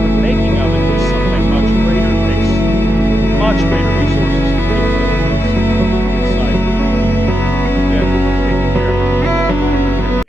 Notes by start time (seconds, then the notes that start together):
Already playing: F#1 C#3 E3 F#3 A3 B3 C#4 E4
0.03 C#4
0.15 A3
0.28 F#3
0.40 E3
0.52 F#3
0.64 E3 B3
0.77 C#4
0.89 A3
1.01 F#3
1.13 E3
1.26 F#3
1.38 E3 A3
1.50 C#4
1.63 A3
1.75 F#3
1.87 E3
1.99 F#3
2.12 E3
2.24 C#4
2.36 A3
2.49 F#3
2.61 E3
2.73 F#3
2.86 E3
2.98 C#4
3.10 A3
3.23 F#3
3.35 E3 C#4
3.47 F#3
3.59 E3
3.71 B3 C#4
3.84 A3
3.96 F#3
4.01 D4
4.09 E3 C#4
4.20 F#3
4.33 E3
4.45 C#4
4.58 E3 B3
4.70 A3
4.82 A3
4.94 C#4
5.07 E3
5.19 E3
5.31 F#1 A3 C#4
5.43 B3
5.56 F#3
5.68 B3
5.80 F#3
5.93 F#4
6.05 C#4
6.17 B3
6.22 B3
6.30 F#3 A3
6.42 B3
6.54 F#3
6.66 F#4
6.79 C#4
6.91 B3
7.04 F#3
7.16 B3
7.28 F#3 B3
7.40 F#4
7.52 C#4
7.65 B3 C#4
7.77 F#3
7.89 B3
8.01 F#3 C#4
8.14 F#4
8.26 C#4
8.39 B3
8.51 F#3
8.63 B3
8.75 F#3 B3
8.88 F#4
9.00 C#4
9.12 B3
9.24 F#3 E4
9.37 B3
9.49 F#3 D4
9.62 F#4
9.74 C#4
9.86 B3
9.98 F#3 B3
10.11 B3